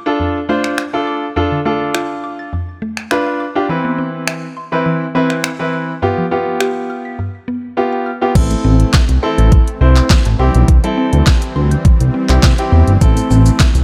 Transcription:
0.06 D4 F4 A4 A6
0.20 F2
0.49 A3 D4 F4 C5
0.64 finger snap
0.78 finger snap
0.93 D4 F4 A4 F5
1.07 D6
1.36 F2 D4 F4 A4
1.52 D3
1.65 A3 D4 F4 A4
1.95 F4, finger snap
2.24 D6
2.39 A6
2.53 F2
2.82 A3
2.97 finger snap
3.11 D4 F4 B4, finger snap
3.26 F5
3.40 D6
3.55 D4 F4 G4
3.69 E3 C4 E4 B4
3.85 B3
3.98 C4
4.28 E5, finger snap
4.57 C6
4.72 E3 C4 E4 B4 G6
4.86 E3
5.15 E3 C4 E4 B4
5.30 finger snap
5.44 finger snap
5.59 E3 C4 E4 B4 B5
5.73 C6
6.02 G2 B3 F4 G4
6.18 F3
6.31 B3 F4 G4
6.61 G4, finger snap
6.90 F6
7.05 B6
7.19 G2
7.48 B3
7.77 B3 F4 G4
7.92 G5
8.06 F6
8.21 B3 F4 G4
8.35 A1 E3 A3 C4 E4 A4, kick, closed hi-hat, crash
8.51 A3, closed hi-hat
8.64 A1 C4
8.80 closed hi-hat
8.94 E5, kick, snare, clap, closed hi-hat
9.09 C2, closed hi-hat
9.23 C4 E4 A4 C6
9.38 A1 A6, closed hi-hat
9.52 E3, kick, closed hi-hat
9.68 closed hi-hat
9.81 C2 C4 E4 C5
9.96 clap, closed hi-hat
10.10 kick, snare, clap, closed hi-hat
10.25 A1 A5, closed hi-hat
10.39 C2 G3 C4 E4 G4 C6
10.54 B1, closed hi-hat
10.68 C2 E3, kick, closed hi-hat
10.84 G3 C4 E4 A4, closed hi-hat
10.97 C4
11.13 D2, closed hi-hat
11.27 E5, kick, snare, clap, closed hi-hat
11.42 closed hi-hat
11.56 D2 C6
11.71 G6, closed hi-hat
11.85 E3, kick, closed hi-hat
12.00 C2, closed hi-hat
12.14 C4
12.29 C2 C4 E4 G4, clap, closed hi-hat
12.43 C3, kick, snare, clap, closed hi-hat
12.58 C4 E4 G4 G5, closed hi-hat
12.72 E2 C6
12.88 G1, closed hi-hat
13.01 A1 E3 A3 C4 E4 A4, kick, closed hi-hat, shaker
13.17 A3, closed hi-hat, shaker
13.30 A1 C4, shaker
13.46 closed hi-hat, shaker
13.60 E5, kick, snare, clap, closed hi-hat, shaker
13.75 C2, closed hi-hat, shaker

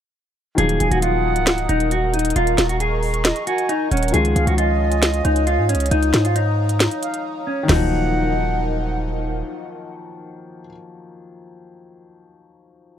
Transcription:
0.55 D#1 D#3 F3 F#3 G#4 A#4 D#5 A#5 D#6, closed hi-hat
0.60 A#3 D#4
0.69 closed hi-hat
0.80 D#1 G#5, closed hi-hat
0.91 D#1 F#4, closed hi-hat
1.02 F4 F#5, closed hi-hat
1.36 C#1, closed hi-hat
1.47 snare, closed hi-hat
1.58 closed hi-hat
1.69 D#1 D#4, closed hi-hat
1.80 closed hi-hat
1.91 F#4, closed hi-hat
2.14 D#4, closed hi-hat
2.19 closed hi-hat
2.25 closed hi-hat
2.30 closed hi-hat
2.36 D#1 F4 C#6, closed hi-hat
2.47 closed hi-hat
2.58 D#1, snare, closed hi-hat
2.69 F#4, closed hi-hat
2.80 G#4, closed hi-hat
3.03 open hi-hat
3.14 closed hi-hat
3.25 D#5, snare, closed hi-hat
3.36 closed hi-hat
3.47 F#4 G#5, closed hi-hat
3.58 closed hi-hat
3.69 D#4, closed hi-hat
3.91 D#1 C#4 F#5, closed hi-hat
3.97 closed hi-hat
4.03 closed hi-hat
4.08 D#3, closed hi-hat
4.12 C#2 F3 G#3 C#4 G#4 C#5 F5 G#5 D#6, closed hi-hat
4.17 F4
4.25 closed hi-hat
4.36 C#2 F5, closed hi-hat
4.47 C#2 F#4, closed hi-hat
4.58 F4 D#5, closed hi-hat
4.92 closed hi-hat
5.03 snare, closed hi-hat
5.14 closed hi-hat
5.25 C#2 D#4, closed hi-hat
5.36 closed hi-hat
5.47 F4, closed hi-hat
5.58 G#2
5.69 C#4, closed hi-hat
5.75 C#2, closed hi-hat
5.80 closed hi-hat
5.86 closed hi-hat
5.91 C#2 D#4 A#5, closed hi-hat
6.03 closed hi-hat
6.14 G#2, snare, closed hi-hat
6.25 F4, closed hi-hat
6.36 D#4, closed hi-hat
6.69 closed hi-hat
6.80 snare, closed hi-hat
6.91 closed hi-hat
7.02 F5, closed hi-hat
7.14 closed hi-hat
7.47 C#4
7.63 D#3
7.67 D#1 F#3 D#4 A#4 D#5 F#5, snare, floor tom, crash
7.71 A#3
7.75 F3

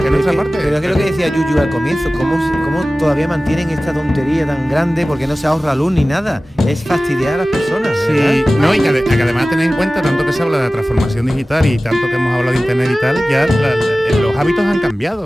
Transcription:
Already playing: D2 F4 A4
0.00 G4, frame drum
0.53 A4
0.95 G4, frame drum
1.18 F4
1.25 E4, frame drum
1.57 D2, frame drum
1.90 F4
2.14 F4
2.20 E4
2.54 frame drum
2.82 D4
3.47 frame drum
3.78 frame drum
4.09 frame drum
5.03 frame drum
5.97 frame drum
6.28 frame drum
6.58 riq, frame drum, darbuka dum
6.76 riq
6.86 G4
6.90 F4, riq
7.20 G4
7.39 darbuka ka
7.52 A4, riq, darbuka tek, frame drum
7.59 A#4
7.67 A4
7.82 A#4
8.14 A4
8.46 G4, riq, frame drum, darbuka dum
8.56 G4
8.63 G4
8.68 G4
8.77 G4, riq, darbuka tek, frame drum
8.83 G4
8.89 G4
9.06 F4
9.10 riq, darbuka dum, frame drum
9.27 riq
9.39 E4, riq
9.71 D4
9.89 darbuka ka
10.02 F4, darbuka tek, frame drum
10.06 riq
10.35 G4
10.97 riq, frame drum, darbuka dum
11.29 riq, darbuka tek, frame drum
11.60 riq, frame drum, darbuka dum
11.78 riq
11.91 F4, riq
12.41 darbuka ka
12.54 G4, riq, darbuka tek, frame drum
12.85 A4
13.16 A#4
13.42 A#4
13.48 A4, riq, frame drum, darbuka dum
13.80 riq, darbuka tek, frame drum
14.10 G4, riq, darbuka dum, frame drum
14.38 F4 G4
14.43 F4, riq
14.58 riq, darbuka ka
14.73 F4
14.83 F4

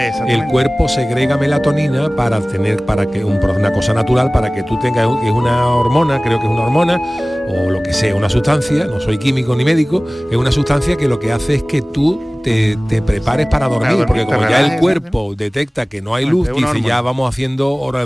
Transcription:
Already playing: F2 A3 C4 C5 G5
0.14 A3 C5
0.49 C4 C5 F5
0.85 A3 C5
1.20 F2 D5
1.55 G3 A#4
1.89 D4 A#4
2.26 G3 A#4
2.58 D4 A#4
2.94 G3 A#4
3.28 F#2 D5
3.63 A3 A4
3.96 D4 A4 F#5
4.33 A3 A4
4.69 D4 A4 A5
5.06 A3 A4
5.41 E2 B5
5.77 B3 G#4
6.12 E4 G#4 G#5
6.47 B3 G#4
6.82 E4 G#4
7.18 B3 G#4 C#5
7.54 F#2 D5
7.93 A3 A4
8.29 D4 A4 B4
8.68 A3 A4
9.07 D4 A4
9.48 A3 A4
9.92 E2 G#4
10.38 B3 E4
10.80 E4
11.24 B3 E4
11.65 E4
12.07 B3 E4
12.49 A2
12.90 E3
13.27 A3 E5
13.69 C#4
14.07 E4 F#5
14.48 C#4
14.86 G#2 E5

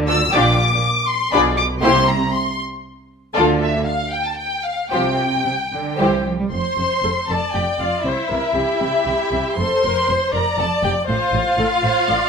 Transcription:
Already playing: D2 D3
0.08 D4 F4 A4 D5 E6
0.32 A#1 A#2 D4 F4 G4 D5 D6
1.08 C6
1.32 B1 B2 D4 F4 G#4 D5 B5
1.57 D6
1.82 C2 C3 A#3 E4 G4 C5 C6
2.07 A#5
2.33 C6
3.35 D2 D3 A3 F4 A4 D5
3.61 E5
3.86 F5
4.12 G5
4.26 A5
4.37 G5
4.64 F5
4.90 C2 C3 F3 F4 G4 C5 G5
5.45 C3
5.72 D3
5.98 C2 E3 G3 E4 G4 C5
6.25 F3
6.40 G3
6.51 F1 F2 C5 C6
6.77 F1 F2
7.03 F1 F2 A4
7.28 F1 F2 A4 D5 A5
7.53 F1 F2 G4 G5
7.79 F1 F2 F4 F5
8.04 C2 C3 E4 C5 E5
8.29 C2 C3 A#4
8.54 C2 C3 G4
8.80 C2 C3
9.05 C2 C3
9.31 C2 C3
9.57 F1 F2 A4 C5 C6
9.83 F1 F2 A#4
10.08 F1 F2 C5
10.33 F1 F2 A#4 D5 A#5
10.58 F1 F2 A4 A5
10.83 F1 F2 G4 G5
11.07 A1 A2 F4 C5 F5
11.32 A1 A2
11.58 A1 A2 A4
11.83 A1 A2 C5
12.08 A1 A2 D5

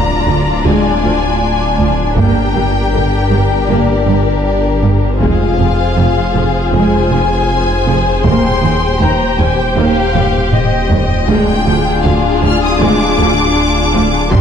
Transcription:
Already playing: D1 D4 F4 D5 A#5, impact
0.27 D2 F3, taiko
0.65 D2 G#3 G#5
1.03 D2 F3
1.79 D2 F3
2.17 G1 G2 A#3 G4 A#4 G5, taiko
2.55 G1 G2 G3
2.93 G1 G2 D3
3.31 G1 G2 G3
3.68 G1 G2 A#3 D5
4.07 G1 G2 G3
4.45 D5
4.82 G1 G2 G3
5.20 F1 F2 G#3 F4 G#4 C5 F5, taiko
5.59 F1 F2 F3
5.97 F1 F2 C3
6.35 F1 F2 F3
6.73 F1 F2 G#3 G#5
7.11 F1 F2 F3
7.87 F1 F2 F3
8.24 D#1 D#2 A#3 G5 C6, taiko
8.63 D#2 A#3
9.01 D#2 D#3 G4 A#5
9.38 D#2 G3 G#5
9.58 G5
9.76 D#2 A#3 F5
10.15 D#2 G3, taiko low-mid
10.53 D#5, taiko low-mid
10.91 D#2 G3, taiko low
11.28 D1 D2 G#3 D4 F4 G#4 G5, taiko
11.67 D2 F3
12.04 D2 D3 F5
12.43 D2 F3 F6
12.63 D#6
12.80 D2 G#3 D6
13.19 D2 F3
13.94 D2 F3
14.32 G1 G2 G3 G4 A#4 C6, taiko

